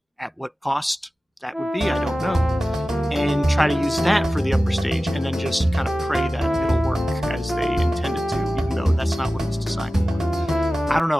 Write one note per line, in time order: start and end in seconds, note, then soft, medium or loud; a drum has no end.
1.54 1.82 E4 medium
1.80 2.20 D2 medium
1.80 2.33 D3 medium
1.80 2.17 A3 medium
1.80 2.18 C4 soft
1.80 2.09 D4 loud
1.80 2.18 F4 medium
1.80 pandeiro medium
1.80 tamborim medium
1.80 shaker medium
1.80 surdo medium
1.95 pandeiro soft
1.95 shaker soft
2.07 2.62 C4 loud
2.07 pandeiro medium
2.07 tamborim medium
2.20 2.32 A1 medium
2.20 2.44 A3 medium
2.20 2.44 C4 medium
2.20 2.44 F4 medium
2.20 pandeiro medium
2.20 shaker medium
2.35 2.70 A1 medium
2.35 2.87 A2 soft
2.35 pandeiro medium
2.35 shaker medium
2.35 surdo loud
2.49 2.85 A3 medium
2.49 2.86 C4 medium
2.49 2.86 F4 medium
2.49 pandeiro soft
2.49 shaker soft
2.60 2.89 A3 medium
2.60 pandeiro medium
2.60 tamborim medium
2.60 shaker medium
2.74 2.86 D2 medium
2.74 pandeiro medium
2.74 tamborim medium
2.74 shaker medium
2.89 3.35 D2 medium
2.89 3.41 D3 medium
2.89 3.05 G3 medium
2.89 3.17 A#3 medium
2.89 3.06 A#3 soft
2.89 3.06 F4 medium
2.89 pandeiro medium
2.89 tamborim medium
2.89 shaker medium
2.89 surdo medium
3.03 pandeiro soft
3.03 shaker soft
3.15 3.42 G3 medium
3.15 3.42 A#3 medium
3.15 3.70 D4 loud
3.15 3.42 F4 medium
3.15 pandeiro medium
3.29 pandeiro soft
3.29 tamborim medium
3.29 shaker medium
3.43 3.67 D2 medium
3.43 3.95 D3 medium
3.43 pandeiro medium
3.43 shaker medium
3.43 surdo loud
3.57 3.94 G3 medium
3.57 3.94 A#3 medium
3.57 3.94 F4 medium
3.57 pandeiro soft
3.57 tamborim medium
3.57 shaker soft
3.69 4.51 E4 medium
3.69 pandeiro medium
3.69 tamborim medium
3.69 shaker medium
3.83 pandeiro medium
3.83 shaker medium
3.98 4.37 E2 medium
3.98 4.49 E3 soft
3.98 4.23 A#3 medium
3.98 4.23 C4 medium
3.98 4.24 G4 medium
3.98 pandeiro medium
3.98 tamborim medium
3.98 shaker medium
3.98 surdo medium
4.13 pandeiro soft
4.13 shaker soft
4.24 pandeiro medium
4.24 tamborim medium
4.24 shaker medium
4.24 surdo medium
4.37 4.49 G2 medium
4.37 4.60 A#3 medium
4.37 4.61 C4 medium
4.37 4.61 G4 medium
4.37 pandeiro medium
4.37 shaker medium
4.52 4.87 G2 medium
4.52 5.04 E3 soft
4.52 pandeiro medium
4.52 shaker medium
4.52 surdo loud
4.66 5.02 A#3 medium
4.66 5.03 C4 medium
4.66 5.03 G4 medium
4.66 pandeiro soft
4.66 shaker soft
4.78 pandeiro medium
4.78 tamborim medium
4.78 shaker medium
4.91 5.03 E2 medium
4.91 pandeiro medium
4.91 tamborim medium
4.91 shaker medium
5.06 5.52 F2 medium
5.06 5.58 F3 medium
5.06 5.29 A3 medium
5.06 5.29 C4 medium
5.06 5.30 E4 medium
5.06 pandeiro medium
5.06 tamborim medium
5.06 shaker medium
5.06 surdo medium
5.21 pandeiro soft
5.21 shaker soft
5.33 5.59 A3 medium
5.33 5.59 C4 medium
5.33 5.59 E4 medium
5.33 pandeiro medium
5.33 shaker medium
5.46 pandeiro medium
5.46 tamborim medium
5.46 shaker medium
5.60 5.83 F2 medium
5.60 6.12 C3 medium
5.60 pandeiro medium
5.60 shaker medium
5.60 surdo loud
5.75 6.11 A3 medium
5.75 6.11 C4 soft
5.75 6.11 E4 medium
5.75 pandeiro soft
5.75 tamborim medium
5.75 shaker soft
5.86 6.12 G4 medium
5.86 pandeiro medium
5.86 tamborim medium
5.86 shaker medium
5.99 pandeiro medium
5.99 shaker medium
6.14 6.54 D2 medium
6.14 6.66 D3 medium
6.14 6.38 A3 medium
6.14 6.38 C4 medium
6.14 6.26 F4 loud
6.14 6.38 F4 medium
6.14 pandeiro medium
6.14 tamborim medium
6.14 shaker medium
6.14 surdo medium
6.29 pandeiro soft
6.29 shaker soft
6.41 6.77 A3 soft
6.41 6.77 C4 medium
6.41 6.96 E4 loud
6.41 pandeiro medium
6.41 tamborim medium
6.41 surdo medium
6.54 6.66 A1 medium
6.54 pandeiro medium
6.54 shaker medium
6.69 7.03 A1 medium
6.69 7.21 A2 soft
6.69 pandeiro medium
6.69 shaker medium
6.69 surdo loud
6.84 pandeiro soft
6.84 shaker soft
6.95 7.12 A3 medium
6.95 7.22 C4 medium
6.95 7.12 C4 medium
6.95 7.12 F4 medium
6.95 pandeiro medium
6.95 tamborim medium
6.95 shaker medium
7.08 7.20 D2 medium
7.08 pandeiro medium
7.08 tamborim medium
7.08 shaker medium
7.23 7.77 A#1 medium
7.23 7.75 A#2 medium
7.23 7.60 A3 soft
7.23 7.35 D4 medium
7.23 7.60 D4 soft
7.23 7.60 F4 medium
7.23 pandeiro medium
7.23 tamborim medium
7.23 shaker medium
7.23 surdo medium
7.37 pandeiro soft
7.37 shaker soft
7.49 8.00 F4 loud
7.49 pandeiro medium
7.49 shaker medium
7.62 7.99 A3 medium
7.62 7.99 D4 medium
7.62 7.99 F4 medium
7.62 pandeiro medium
7.62 tamborim medium
7.62 shaker medium
7.77 8.00 E2 medium
7.77 8.29 F3 medium
7.77 pandeiro medium
7.77 shaker medium
7.77 surdo loud
7.92 pandeiro soft
7.92 tamborim medium
7.92 shaker soft
8.03 8.29 A3 medium
8.03 8.29 D4 medium
8.03 8.29 F4 medium
8.03 8.81 G4 medium
8.03 pandeiro medium
8.03 tamborim medium
8.03 shaker medium
8.17 pandeiro medium
8.17 shaker medium
8.31 8.71 A1 medium
8.31 8.83 A2 medium
8.31 8.68 G3 medium
8.31 8.68 C#4 soft
8.31 8.68 E4 medium
8.31 pandeiro medium
8.31 tamborim medium
8.31 shaker medium
8.31 surdo medium
8.46 pandeiro soft
8.46 shaker soft
8.58 pandeiro medium
8.58 tamborim medium
8.58 surdo medium
8.71 8.83 E2 medium
8.71 8.94 G3 medium
8.71 8.94 C#4 medium
8.71 8.94 E4 medium
8.71 pandeiro medium
8.71 shaker medium
8.85 9.20 E2 medium
8.85 9.37 E3 soft
8.85 pandeiro medium
8.85 shaker medium
8.85 surdo loud
9.00 9.36 G3 medium
9.00 9.36 C#4 soft
9.00 9.36 E4 medium
9.00 pandeiro soft
9.00 shaker soft
9.12 pandeiro medium
9.12 tamborim medium
9.12 shaker medium
9.25 9.37 A1 medium
9.25 pandeiro medium
9.25 tamborim medium
9.25 shaker medium
9.40 9.86 A1 medium
9.40 9.91 A2 soft
9.40 9.63 G3 medium
9.40 9.63 C#4 medium
9.40 9.63 E4 medium
9.40 pandeiro medium
9.40 tamborim medium
9.40 shaker medium
9.40 surdo medium
9.54 pandeiro soft
9.54 shaker soft
9.66 10.03 G3 medium
9.66 10.03 C#4 medium
9.66 10.03 E4 medium
9.66 pandeiro medium
9.66 shaker medium
9.80 pandeiro medium
9.80 tamborim medium
9.80 shaker medium
9.94 10.18 G2 medium
9.94 10.45 E3 medium
9.94 pandeiro medium
9.94 shaker medium
9.94 surdo loud
10.08 10.44 G3 soft
10.08 10.44 C#4 medium
10.08 10.44 E4 medium
10.08 pandeiro soft
10.08 tamborim medium
10.08 shaker soft
10.20 10.45 E2 medium
10.20 10.49 F4 medium
10.20 pandeiro medium
10.20 tamborim medium
10.20 shaker medium
10.33 pandeiro medium
10.33 shaker medium
10.47 10.87 D2 medium
10.47 10.99 D3 medium
10.47 10.73 A3 medium
10.47 10.74 C4 medium
10.47 10.75 E4 loud
10.47 10.74 F4 medium
10.47 pandeiro medium
10.47 tamborim medium
10.47 shaker medium
10.47 surdo medium
10.63 pandeiro soft
10.63 shaker soft
10.73 11.00 D4 loud
10.73 pandeiro medium
10.73 tamborim medium
10.73 shaker medium
10.87 10.99 A1 medium
10.87 11.00 A3 medium
10.87 11.00 C4 medium
10.87 11.00 F4 medium
10.87 pandeiro soft
10.87 shaker medium